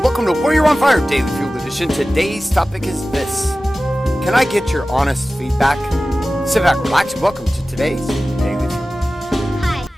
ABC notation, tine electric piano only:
X:1
M:4/4
L:1/8
Q:"Swing 16ths" 1/4=97
K:Fm
V:1 name="Tine electric piano"
z [G,DEFB]2 [G,DEFB] z2 [G,DEFd] z | z [A,CEFB] z3 [A,CEFG] z2 | z3 [=E,CD=EB]3 z2 | z [A,CEFc]2 [A,CEFe] z2 [A,CEFG] z |]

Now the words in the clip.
welcome to Warrior on Fire Daily Fuel Edition. Today's topic is this Can I get your honest feedback? Sit back, relax, and welcome to today's Daily Fuel. Hi,